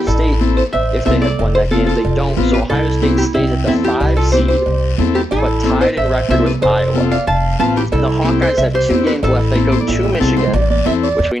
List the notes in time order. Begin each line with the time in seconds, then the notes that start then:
0.07 A1 E4 A4, cowbell, long guiro
0.41 C4 E4 A4, high conga, short guiro
0.57 A4 C5, short guiro
0.73 A1 C5 E5, cowbell, high conga, long guiro
1.05 C2 C4 E4 A4 C5 E5, high conga, low timbale, short guiro
1.22 A4 D5, short guiro
1.38 F1, cowbell, high conga, long guiro
1.55 A4 C5
1.71 C4 F4 A4, high conga, short guiro
1.87 F4 A4, short guiro
2.04 F1, cowbell, high conga, long guiro
2.37 A1 C4 F4 B4, high conga, low conga, low timbale, short guiro
2.54 G4 B4, short guiro
2.70 C2 E4 A4, cowbell, high conga, long guiro
3.02 C4 E4 G4, high conga, short guiro
3.18 E4 G4, short guiro
3.34 C2 C4 E4, cowbell, high conga, long guiro
3.66 E2 C4 E4 A4, high conga, low timbale, short guiro
3.84 E4 G4, short guiro
4.00 C2, cowbell, long guiro
4.17 F4 A4
4.32 C4 E4 G4 C5, high conga, short guiro
4.48 G4 C5, short guiro
4.66 C2, cowbell, high conga, long guiro
4.98 E2 C4 E4 A4, high conga, low conga, low timbale, short guiro
5.15 E4 G4, short guiro
5.31 A1 E4 A4, cowbell, high conga, long guiro
5.64 C4 E4 A4, high conga, short guiro
5.81 A4 C5, short guiro
5.97 A1 C5 E5, cowbell, high conga, long guiro
6.29 C2 C4 E4 A4 C5 E5, high conga, short guiro
6.45 G4 B4, short guiro
6.61 F1 A4 C5, cowbell, high conga, long guiro
6.94 C4 F4 A4, high conga, short guiro
7.11 D5 F5, short guiro
7.27 F1 F5 A5, cowbell, high conga, long guiro
7.59 A1 C4 F4 B4 F5 A5, high conga, low conga, short guiro
7.76 E4 G4, short guiro
7.92 C2 E4 A4, cowbell, high conga, long guiro
8.24 C4 E4 G4, high conga, short guiro
8.42 A4 C5, short guiro
8.57 C2 C5 E5, cowbell, high conga, long guiro
8.74 G4 C5
8.89 E2 C4 E4 G4, high conga, low timbale, short guiro
9.07 G4 B4, short guiro
9.22 A1 E4 A4, cowbell, high conga, long guiro
9.55 C4 E4 A4, high conga, short guiro
9.71 C5, high conga, short guiro
9.81 D5, high conga
9.88 A1 E5, cowbell, high timbale, long guiro
10.04 low conga, high timbale
10.12 G5, low conga
10.20 C2 C4 E4 A4 A5, low timbale, short guiro
10.37 C5 C6, low conga, low timbale, short guiro
10.48 low conga
10.53 A1 D5, cowbell, high conga, long guiro
10.70 D5, high conga
10.86 E2 C4 E4 A4 E5, high conga, short guiro
11.03 D5, short guiro
11.19 E2, cowbell, high conga, long guiro